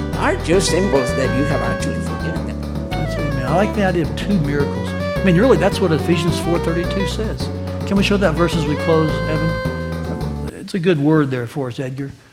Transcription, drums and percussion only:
0.13 pandeiro medium
0.27 pandeiro soft
0.40 pandeiro medium
0.53 pandeiro medium
0.69 pandeiro medium
0.83 pandeiro soft
0.95 pandeiro medium
1.08 pandeiro medium
1.24 pandeiro medium
1.39 pandeiro soft
1.50 pandeiro medium
1.64 pandeiro medium
1.80 pandeiro medium
1.94 pandeiro soft
2.06 pandeiro medium
2.20 pandeiro medium
2.36 pandeiro medium
2.51 pandeiro soft
2.63 pandeiro medium
2.75 pandeiro medium
2.91 pandeiro medium
3.06 pandeiro soft
3.19 pandeiro medium
3.31 pandeiro medium
3.47 pandeiro medium
3.62 pandeiro soft
3.74 pandeiro medium
3.88 pandeiro medium
4.04 pandeiro medium
4.19 pandeiro soft
4.31 pandeiro medium
4.44 pandeiro medium
4.60 pandeiro medium
4.75 pandeiro soft
4.87 pandeiro medium
5.00 pandeiro medium
5.16 pandeiro medium
5.31 pandeiro soft
5.43 pandeiro medium
5.56 pandeiro medium
5.71 pandeiro medium
5.87 pandeiro soft
5.99 pandeiro medium
6.12 pandeiro medium
6.28 pandeiro medium
6.43 pandeiro soft
6.55 pandeiro medium
6.68 pandeiro medium
6.84 pandeiro medium
6.99 pandeiro soft
7.11 pandeiro medium
7.24 pandeiro medium
7.40 pandeiro medium
7.55 pandeiro soft
7.67 pandeiro medium
7.81 pandeiro medium
7.96 pandeiro medium
8.11 pandeiro soft
8.23 pandeiro medium
8.37 pandeiro medium
8.52 pandeiro medium
8.67 pandeiro soft
8.79 pandeiro medium
8.93 pandeiro medium
9.08 pandeiro medium
9.23 pandeiro soft
9.35 pandeiro medium
9.49 pandeiro medium
9.65 pandeiro medium
9.80 pandeiro soft
9.92 pandeiro medium
10.04 pandeiro medium
10.21 pandeiro medium
10.36 pandeiro soft

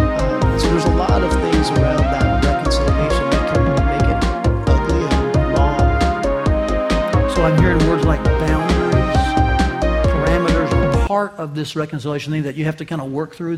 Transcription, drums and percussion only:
0.19 closed hi-hat medium
0.41 kick loud
0.41 closed hi-hat medium
0.41 mid tom medium
0.64 snare loud
0.64 closed hi-hat medium
0.86 kick loud
0.86 closed hi-hat medium
1.09 kick loud
1.09 closed hi-hat medium
1.31 closed hi-hat medium
1.53 snare loud
1.53 closed hi-hat medium
1.76 kick loud
1.76 closed hi-hat medium
1.98 kick loud
1.98 closed hi-hat medium
2.21 kick loud
2.21 closed hi-hat medium
2.21 mid tom medium
2.43 snare loud
2.43 closed hi-hat medium
2.65 closed hi-hat medium
2.88 kick loud
2.88 closed hi-hat medium
2.99 mid tom medium
3.10 closed hi-hat medium
3.10 cowbell medium
3.32 snare loud
3.32 closed hi-hat medium
3.55 kick loud
3.55 closed hi-hat medium
3.55 cowbell medium
3.66 mid tom loud
3.77 kick loud
3.77 closed hi-hat medium
4.00 kick loud
4.00 closed hi-hat medium
4.00 mid tom medium
4.22 snare loud
4.22 closed hi-hat medium
4.44 kick loud
4.44 closed hi-hat medium
4.44 mid tom loud
4.44 cowbell medium
4.67 kick loud
4.67 closed hi-hat medium
4.89 closed hi-hat medium
5.11 snare loud
5.11 closed hi-hat medium
5.34 kick loud
5.34 closed hi-hat medium
5.56 kick loud
5.56 closed hi-hat medium
5.79 kick loud
5.79 closed hi-hat medium
5.79 mid tom medium
6.01 snare loud
6.01 closed hi-hat medium
6.23 closed hi-hat medium
6.46 kick loud
6.46 closed hi-hat medium
6.69 closed hi-hat medium
6.90 snare loud
6.90 closed hi-hat medium
7.13 kick loud
7.13 closed hi-hat medium
7.36 closed hi-hat medium
7.58 kick loud
7.58 closed hi-hat medium
7.58 mid tom medium
7.80 snare loud
7.80 closed hi-hat medium
8.03 kick loud
8.03 closed hi-hat medium
8.25 kick loud
8.25 closed hi-hat medium
8.48 closed hi-hat medium
8.70 snare loud
8.70 closed hi-hat medium
8.92 kick loud
8.92 closed hi-hat medium
9.15 kick loud
9.15 closed hi-hat medium
9.37 kick loud
9.37 closed hi-hat medium
9.37 mid tom medium
9.59 snare loud
9.59 closed hi-hat medium
9.82 closed hi-hat medium
10.04 kick loud
10.04 closed hi-hat medium
10.16 mid tom medium
10.27 closed hi-hat medium
10.27 cowbell medium
10.49 snare loud
10.49 closed hi-hat medium
10.71 kick loud
10.71 closed hi-hat medium
10.71 cowbell medium
10.83 mid tom loud
10.94 kick loud
10.94 closed hi-hat medium

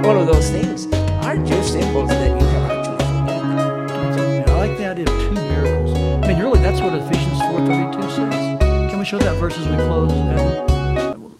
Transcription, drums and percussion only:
0.03 closed hi-hat medium
0.33 kick loud
0.33 closed hi-hat medium
0.33 shaker medium
0.63 high tom medium
0.93 snare medium
1.07 mid tom medium
1.22 mid tom medium
1.22 shaker soft
1.51 snare medium
1.66 mid tom medium
1.81 snare medium
1.81 shaker soft
2.11 snare medium
2.11 shaker soft
2.25 kick medium
2.40 kick medium
2.40 crash medium
2.70 closed hi-hat soft
2.99 snare loud
2.99 closed hi-hat medium
3.29 closed hi-hat soft
3.59 closed hi-hat medium
3.88 closed hi-hat soft
4.18 closed hi-hat medium
4.47 kick medium
4.47 closed hi-hat medium
4.77 closed hi-hat medium
5.07 snare medium
5.07 closed hi-hat medium
5.36 closed hi-hat medium
5.66 closed hi-hat medium
5.95 closed hi-hat medium
6.25 closed hi-hat medium
6.54 kick medium
6.54 closed hi-hat medium
6.84 closed hi-hat soft
7.13 snare medium
7.13 closed hi-hat medium
7.43 closed hi-hat soft
7.73 snare soft
7.73 closed hi-hat medium
8.02 closed hi-hat soft
8.32 snare soft
8.32 closed hi-hat medium
8.61 kick medium
8.61 closed hi-hat medium
8.91 closed hi-hat medium
9.21 snare medium
9.21 closed hi-hat medium
9.50 closed hi-hat medium
9.80 closed hi-hat medium
10.09 closed hi-hat soft
10.38 closed hi-hat medium
10.68 kick medium
10.68 closed hi-hat medium
10.98 snare soft
10.98 closed hi-hat medium

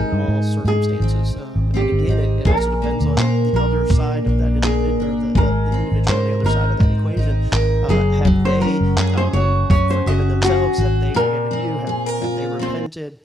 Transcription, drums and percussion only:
2.45 kick loud
3.18 clap loud
3.90 kick loud
4.63 clap medium
5.35 kick loud
6.08 clap loud
6.80 kick loud
7.53 clap medium
8.25 kick loud
8.98 clap loud
9.70 kick loud
10.43 clap medium

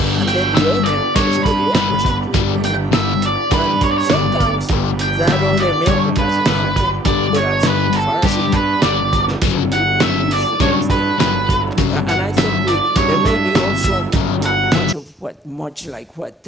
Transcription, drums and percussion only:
0.27 closed hi-hat medium
0.57 snare loud
0.57 closed hi-hat loud
0.86 closed hi-hat medium
1.16 kick loud
1.16 closed hi-hat loud
1.45 kick medium
1.45 closed hi-hat medium
1.75 snare loud
1.75 closed hi-hat loud
2.05 kick medium
2.05 closed hi-hat medium
2.34 kick loud
2.34 closed hi-hat loud
2.64 closed hi-hat medium
2.93 snare loud
2.93 closed hi-hat loud
3.22 closed hi-hat medium
3.51 kick loud
3.51 closed hi-hat medium
3.81 kick medium
3.81 closed hi-hat medium
4.10 snare loud
4.10 closed hi-hat medium
4.40 kick medium
4.40 closed hi-hat medium
4.69 kick loud
4.69 closed hi-hat medium
4.99 closed hi-hat medium
5.27 snare loud
5.27 closed hi-hat loud
5.58 closed hi-hat medium
5.86 kick loud
5.86 closed hi-hat loud
6.16 kick medium
6.16 closed hi-hat medium
6.46 snare loud
6.46 closed hi-hat loud
6.76 kick medium
6.76 closed hi-hat medium
7.05 kick loud
7.05 closed hi-hat medium
7.35 closed hi-hat medium
7.63 snare loud
7.63 closed hi-hat loud
7.93 closed hi-hat medium
8.22 kick loud
8.22 closed hi-hat medium
8.52 kick medium
8.52 closed hi-hat medium
8.82 snare loud
8.82 closed hi-hat loud
9.13 kick medium
9.13 closed hi-hat medium
9.28 snare soft
9.42 kick loud
9.42 closed hi-hat medium
9.72 closed hi-hat medium
10.00 snare loud
10.00 closed hi-hat loud
10.31 closed hi-hat medium
10.60 kick loud
10.60 closed hi-hat medium
10.90 kick medium
10.90 closed hi-hat medium
11.20 snare loud
11.20 closed hi-hat loud
11.49 kick medium
11.49 closed hi-hat medium
11.78 kick loud
11.78 closed hi-hat loud
12.09 closed hi-hat medium
12.38 snare loud
12.38 closed hi-hat loud
12.68 closed hi-hat medium
12.96 kick loud
12.96 closed hi-hat loud
13.25 kick medium
13.25 closed hi-hat medium
13.55 snare loud
13.55 closed hi-hat loud
13.84 kick medium
13.84 closed hi-hat medium
14.12 kick loud
14.12 closed hi-hat loud
14.42 closed hi-hat medium
14.72 snare loud
14.72 closed hi-hat loud

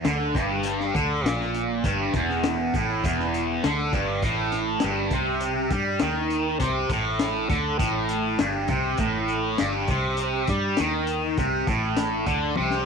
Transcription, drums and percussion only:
0.05 snare loud
0.05 closed hi-hat medium
0.35 kick loud
0.35 closed hi-hat medium
0.63 closed hi-hat loud
0.80 snare soft
0.95 kick loud
0.95 closed hi-hat medium
1.26 snare loud
1.26 closed hi-hat loud
1.41 snare soft
1.54 closed hi-hat medium
1.84 kick loud
1.84 closed hi-hat medium
2.13 kick loud
2.13 snare soft
2.13 closed hi-hat medium
2.30 snare soft
2.44 snare loud
2.44 closed hi-hat medium
2.74 kick loud
2.74 closed hi-hat medium
3.04 kick loud
3.04 closed hi-hat loud
3.19 snare soft
3.34 closed hi-hat medium
3.64 snare loud
3.64 closed hi-hat medium
3.93 kick loud
3.93 closed hi-hat medium
4.22 kick medium
4.22 closed hi-hat medium
4.52 snare soft
4.52 closed hi-hat medium
4.80 snare loud
4.80 closed hi-hat medium
5.11 kick loud
5.11 closed hi-hat medium
5.40 closed hi-hat medium
5.70 kick medium
5.70 closed hi-hat medium
6.00 snare loud
6.00 closed hi-hat medium
6.30 closed hi-hat medium
6.60 kick loud
6.60 closed hi-hat medium
6.90 kick loud
6.90 closed hi-hat medium
7.19 snare loud
7.19 closed hi-hat loud
7.50 kick loud
7.50 closed hi-hat medium
7.79 kick loud
7.79 closed hi-hat loud
8.09 closed hi-hat medium
8.39 snare loud
8.39 closed hi-hat medium
8.68 kick loud
8.68 closed hi-hat medium
8.97 kick medium
8.97 closed hi-hat medium
9.28 closed hi-hat medium
9.58 snare loud
9.58 closed hi-hat medium
9.88 kick loud
9.88 closed hi-hat medium
10.17 closed hi-hat medium
10.47 kick medium
10.47 closed hi-hat medium
10.77 snare loud
10.77 closed hi-hat medium
11.07 closed hi-hat medium
11.37 kick medium
11.37 closed hi-hat medium
11.67 kick loud
11.67 closed hi-hat medium
11.97 snare loud
11.97 closed hi-hat loud
12.26 kick loud
12.26 closed hi-hat medium
12.56 high tom medium
12.71 snare medium

